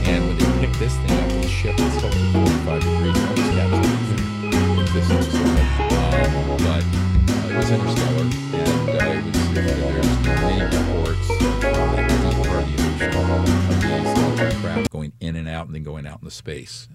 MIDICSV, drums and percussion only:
0, 0, Header, 1, 2, 480
1, 0, Start_track
1, 0, Tempo, 344037
1, 88, Time_signature, 4, 2, 24, 8
1, 20745, End_track
2, 0, Start_track
2, 0, Title_t, "Drums"
2, 68, Note_on_c, 9, 51, 62
2, 72, Note_on_c, 9, 36, 23
2, 208, Note_off_c, 9, 51, 0
2, 211, Note_off_c, 9, 36, 0
2, 553, Note_on_c, 9, 44, 63
2, 553, Note_on_c, 9, 51, 76
2, 555, Note_on_c, 9, 36, 22
2, 560, Note_on_c, 9, 38, 74
2, 693, Note_off_c, 9, 44, 0
2, 693, Note_off_c, 9, 51, 0
2, 694, Note_off_c, 9, 36, 0
2, 700, Note_off_c, 9, 38, 0
2, 1025, Note_on_c, 9, 51, 60
2, 1035, Note_on_c, 9, 36, 24
2, 1165, Note_off_c, 9, 51, 0
2, 1174, Note_off_c, 9, 36, 0
2, 1510, Note_on_c, 9, 44, 53
2, 1510, Note_on_c, 9, 51, 63
2, 1517, Note_on_c, 9, 36, 20
2, 1517, Note_on_c, 9, 38, 66
2, 1649, Note_off_c, 9, 44, 0
2, 1649, Note_off_c, 9, 51, 0
2, 1656, Note_off_c, 9, 38, 0
2, 1657, Note_off_c, 9, 36, 0
2, 1810, Note_on_c, 9, 51, 50
2, 1949, Note_off_c, 9, 51, 0
2, 1988, Note_on_c, 9, 51, 64
2, 1999, Note_on_c, 9, 36, 22
2, 2127, Note_off_c, 9, 51, 0
2, 2139, Note_off_c, 9, 36, 0
2, 2479, Note_on_c, 9, 44, 53
2, 2479, Note_on_c, 9, 51, 76
2, 2482, Note_on_c, 9, 36, 25
2, 2486, Note_on_c, 9, 38, 67
2, 2618, Note_off_c, 9, 44, 0
2, 2618, Note_off_c, 9, 51, 0
2, 2621, Note_off_c, 9, 36, 0
2, 2625, Note_off_c, 9, 38, 0
2, 2776, Note_on_c, 9, 51, 54
2, 2916, Note_off_c, 9, 51, 0
2, 2956, Note_on_c, 9, 51, 64
2, 2961, Note_on_c, 9, 36, 28
2, 3096, Note_off_c, 9, 51, 0
2, 3100, Note_off_c, 9, 36, 0
2, 3432, Note_on_c, 9, 44, 58
2, 3432, Note_on_c, 9, 51, 63
2, 3439, Note_on_c, 9, 38, 70
2, 3441, Note_on_c, 9, 36, 20
2, 3571, Note_off_c, 9, 44, 0
2, 3571, Note_off_c, 9, 51, 0
2, 3578, Note_off_c, 9, 38, 0
2, 3580, Note_off_c, 9, 36, 0
2, 3923, Note_on_c, 9, 36, 17
2, 3923, Note_on_c, 9, 51, 63
2, 4062, Note_off_c, 9, 36, 0
2, 4063, Note_off_c, 9, 51, 0
2, 4392, Note_on_c, 9, 44, 54
2, 4392, Note_on_c, 9, 51, 69
2, 4399, Note_on_c, 9, 38, 66
2, 4401, Note_on_c, 9, 36, 20
2, 4531, Note_off_c, 9, 44, 0
2, 4531, Note_off_c, 9, 51, 0
2, 4538, Note_off_c, 9, 38, 0
2, 4541, Note_off_c, 9, 36, 0
2, 4693, Note_on_c, 9, 51, 84
2, 4700, Note_on_c, 9, 38, 67
2, 4832, Note_off_c, 9, 51, 0
2, 4839, Note_off_c, 9, 38, 0
2, 4880, Note_on_c, 9, 36, 21
2, 5020, Note_off_c, 9, 36, 0
2, 5345, Note_on_c, 9, 44, 57
2, 5345, Note_on_c, 9, 51, 75
2, 5352, Note_on_c, 9, 38, 69
2, 5358, Note_on_c, 9, 36, 17
2, 5485, Note_off_c, 9, 44, 0
2, 5485, Note_off_c, 9, 51, 0
2, 5492, Note_off_c, 9, 38, 0
2, 5498, Note_off_c, 9, 36, 0
2, 5827, Note_on_c, 9, 51, 59
2, 5840, Note_on_c, 9, 36, 21
2, 5966, Note_off_c, 9, 51, 0
2, 5979, Note_off_c, 9, 36, 0
2, 6305, Note_on_c, 9, 44, 50
2, 6305, Note_on_c, 9, 51, 82
2, 6312, Note_on_c, 9, 38, 66
2, 6318, Note_on_c, 9, 36, 19
2, 6445, Note_off_c, 9, 44, 0
2, 6445, Note_off_c, 9, 51, 0
2, 6452, Note_off_c, 9, 38, 0
2, 6458, Note_off_c, 9, 36, 0
2, 6788, Note_on_c, 9, 51, 59
2, 6798, Note_on_c, 9, 36, 19
2, 6927, Note_off_c, 9, 51, 0
2, 6937, Note_off_c, 9, 36, 0
2, 7092, Note_on_c, 9, 38, 34
2, 7231, Note_off_c, 9, 38, 0
2, 7269, Note_on_c, 9, 44, 60
2, 7409, Note_off_c, 9, 44, 0
2, 7437, Note_on_c, 9, 38, 62
2, 7577, Note_off_c, 9, 38, 0
2, 7599, Note_on_c, 9, 38, 95
2, 7739, Note_off_c, 9, 38, 0
2, 7760, Note_on_c, 9, 36, 62
2, 7766, Note_on_c, 9, 49, 64
2, 7899, Note_off_c, 9, 36, 0
2, 7905, Note_off_c, 9, 49, 0
2, 8230, Note_on_c, 9, 44, 47
2, 8230, Note_on_c, 9, 51, 56
2, 8237, Note_on_c, 9, 36, 18
2, 8237, Note_on_c, 9, 38, 63
2, 8369, Note_off_c, 9, 44, 0
2, 8369, Note_off_c, 9, 51, 0
2, 8376, Note_off_c, 9, 36, 0
2, 8376, Note_off_c, 9, 38, 0
2, 8531, Note_on_c, 9, 51, 47
2, 8671, Note_off_c, 9, 51, 0
2, 8707, Note_on_c, 9, 51, 61
2, 8715, Note_on_c, 9, 36, 19
2, 8846, Note_off_c, 9, 51, 0
2, 8855, Note_off_c, 9, 36, 0
2, 9188, Note_on_c, 9, 44, 51
2, 9188, Note_on_c, 9, 51, 57
2, 9194, Note_on_c, 9, 36, 15
2, 9195, Note_on_c, 9, 38, 61
2, 9327, Note_off_c, 9, 44, 0
2, 9327, Note_off_c, 9, 51, 0
2, 9333, Note_off_c, 9, 36, 0
2, 9334, Note_off_c, 9, 38, 0
2, 9495, Note_on_c, 9, 51, 45
2, 9634, Note_off_c, 9, 51, 0
2, 9668, Note_on_c, 9, 51, 53
2, 9674, Note_on_c, 9, 36, 22
2, 9675, Note_on_c, 9, 38, 33
2, 9808, Note_off_c, 9, 51, 0
2, 9813, Note_off_c, 9, 36, 0
2, 9815, Note_off_c, 9, 38, 0
2, 9975, Note_on_c, 9, 36, 51
2, 10115, Note_off_c, 9, 36, 0
2, 10150, Note_on_c, 9, 44, 47
2, 10150, Note_on_c, 9, 51, 68
2, 10155, Note_on_c, 9, 36, 23
2, 10157, Note_on_c, 9, 38, 58
2, 10290, Note_off_c, 9, 44, 0
2, 10290, Note_off_c, 9, 51, 0
2, 10295, Note_off_c, 9, 36, 0
2, 10297, Note_off_c, 9, 38, 0
2, 10629, Note_on_c, 9, 51, 64
2, 10633, Note_on_c, 9, 36, 21
2, 10768, Note_off_c, 9, 51, 0
2, 10772, Note_off_c, 9, 36, 0
2, 11109, Note_on_c, 9, 44, 47
2, 11109, Note_on_c, 9, 51, 67
2, 11116, Note_on_c, 9, 36, 18
2, 11116, Note_on_c, 9, 38, 67
2, 11249, Note_off_c, 9, 44, 0
2, 11249, Note_off_c, 9, 51, 0
2, 11255, Note_off_c, 9, 36, 0
2, 11255, Note_off_c, 9, 38, 0
2, 11416, Note_on_c, 9, 51, 45
2, 11555, Note_off_c, 9, 51, 0
2, 11598, Note_on_c, 9, 36, 16
2, 11599, Note_on_c, 9, 51, 65
2, 11738, Note_off_c, 9, 36, 0
2, 11738, Note_off_c, 9, 51, 0
2, 12076, Note_on_c, 9, 44, 57
2, 12076, Note_on_c, 9, 51, 58
2, 12078, Note_on_c, 9, 36, 19
2, 12083, Note_on_c, 9, 38, 66
2, 12216, Note_off_c, 9, 44, 0
2, 12216, Note_off_c, 9, 51, 0
2, 12218, Note_off_c, 9, 36, 0
2, 12223, Note_off_c, 9, 38, 0
2, 12550, Note_on_c, 9, 51, 57
2, 12559, Note_on_c, 9, 36, 19
2, 12690, Note_off_c, 9, 51, 0
2, 12698, Note_off_c, 9, 36, 0
2, 13028, Note_on_c, 9, 44, 58
2, 13028, Note_on_c, 9, 51, 67
2, 13035, Note_on_c, 9, 38, 59
2, 13039, Note_on_c, 9, 36, 24
2, 13168, Note_off_c, 9, 44, 0
2, 13168, Note_off_c, 9, 51, 0
2, 13175, Note_off_c, 9, 38, 0
2, 13178, Note_off_c, 9, 36, 0
2, 13329, Note_on_c, 9, 51, 45
2, 13468, Note_off_c, 9, 51, 0
2, 13506, Note_on_c, 9, 51, 61
2, 13518, Note_on_c, 9, 36, 19
2, 13645, Note_off_c, 9, 51, 0
2, 13657, Note_off_c, 9, 36, 0
2, 13990, Note_on_c, 9, 44, 58
2, 13990, Note_on_c, 9, 51, 64
2, 13996, Note_on_c, 9, 38, 66
2, 13998, Note_on_c, 9, 36, 26
2, 14129, Note_off_c, 9, 44, 0
2, 14129, Note_off_c, 9, 51, 0
2, 14136, Note_off_c, 9, 38, 0
2, 14138, Note_off_c, 9, 36, 0
2, 14286, Note_on_c, 9, 51, 51
2, 14425, Note_off_c, 9, 51, 0
2, 14465, Note_on_c, 9, 51, 57
2, 14475, Note_on_c, 9, 36, 19
2, 14605, Note_off_c, 9, 51, 0
2, 14615, Note_off_c, 9, 36, 0
2, 14950, Note_on_c, 9, 44, 56
2, 14950, Note_on_c, 9, 51, 54
2, 14956, Note_on_c, 9, 36, 18
2, 14957, Note_on_c, 9, 38, 58
2, 15089, Note_off_c, 9, 44, 0
2, 15089, Note_off_c, 9, 51, 0
2, 15095, Note_off_c, 9, 36, 0
2, 15096, Note_off_c, 9, 38, 0
2, 15422, Note_on_c, 9, 51, 58
2, 15433, Note_on_c, 9, 36, 21
2, 15562, Note_off_c, 9, 51, 0
2, 15573, Note_off_c, 9, 36, 0
2, 15903, Note_on_c, 9, 44, 51
2, 15903, Note_on_c, 9, 51, 60
2, 15910, Note_on_c, 9, 38, 67
2, 15912, Note_on_c, 9, 36, 26
2, 16043, Note_off_c, 9, 44, 0
2, 16043, Note_off_c, 9, 51, 0
2, 16050, Note_off_c, 9, 38, 0
2, 16052, Note_off_c, 9, 36, 0
2, 16201, Note_on_c, 9, 51, 53
2, 16340, Note_off_c, 9, 51, 0
2, 16382, Note_on_c, 9, 51, 56
2, 16393, Note_on_c, 9, 36, 22
2, 16522, Note_off_c, 9, 51, 0
2, 16533, Note_off_c, 9, 36, 0
2, 16869, Note_on_c, 9, 44, 50
2, 16869, Note_on_c, 9, 51, 66
2, 16875, Note_on_c, 9, 36, 22
2, 16875, Note_on_c, 9, 38, 63
2, 17008, Note_off_c, 9, 44, 0
2, 17008, Note_off_c, 9, 51, 0
2, 17015, Note_off_c, 9, 36, 0
2, 17015, Note_off_c, 9, 38, 0
2, 17176, Note_on_c, 9, 51, 51
2, 17315, Note_off_c, 9, 51, 0
2, 17350, Note_on_c, 9, 51, 56
2, 17355, Note_on_c, 9, 36, 26
2, 17489, Note_off_c, 9, 51, 0
2, 17495, Note_off_c, 9, 36, 0
2, 17827, Note_on_c, 9, 44, 51
2, 17827, Note_on_c, 9, 51, 60
2, 17834, Note_on_c, 9, 38, 62
2, 17837, Note_on_c, 9, 36, 23
2, 17966, Note_off_c, 9, 44, 0
2, 17966, Note_off_c, 9, 51, 0
2, 17973, Note_off_c, 9, 38, 0
2, 17976, Note_off_c, 9, 36, 0
2, 18306, Note_on_c, 9, 51, 59
2, 18316, Note_on_c, 9, 36, 20
2, 18446, Note_off_c, 9, 51, 0
2, 18455, Note_off_c, 9, 36, 0
2, 18781, Note_on_c, 9, 44, 49
2, 18781, Note_on_c, 9, 51, 62
2, 18788, Note_on_c, 9, 38, 67
2, 18796, Note_on_c, 9, 36, 22
2, 18921, Note_off_c, 9, 44, 0
2, 18921, Note_off_c, 9, 51, 0
2, 18928, Note_off_c, 9, 38, 0
2, 18936, Note_off_c, 9, 36, 0
2, 18955, Note_on_c, 9, 38, 30
2, 19095, Note_off_c, 9, 38, 0
2, 19111, Note_on_c, 9, 38, 48
2, 19250, Note_off_c, 9, 38, 0
2, 19264, Note_on_c, 9, 51, 60
2, 19276, Note_on_c, 9, 36, 20
2, 19403, Note_off_c, 9, 51, 0
2, 19415, Note_off_c, 9, 36, 0
2, 19746, Note_on_c, 9, 44, 49
2, 19746, Note_on_c, 9, 51, 67
2, 19753, Note_on_c, 9, 38, 67
2, 19757, Note_on_c, 9, 36, 20
2, 19886, Note_off_c, 9, 44, 0
2, 19886, Note_off_c, 9, 51, 0
2, 19893, Note_off_c, 9, 38, 0
2, 19897, Note_off_c, 9, 36, 0
2, 20049, Note_on_c, 9, 51, 55
2, 20188, Note_off_c, 9, 51, 0
2, 20238, Note_on_c, 9, 51, 57
2, 20241, Note_on_c, 9, 36, 24
2, 20377, Note_off_c, 9, 51, 0
2, 20381, Note_off_c, 9, 36, 0
2, 20745, End_track
0, 0, End_of_file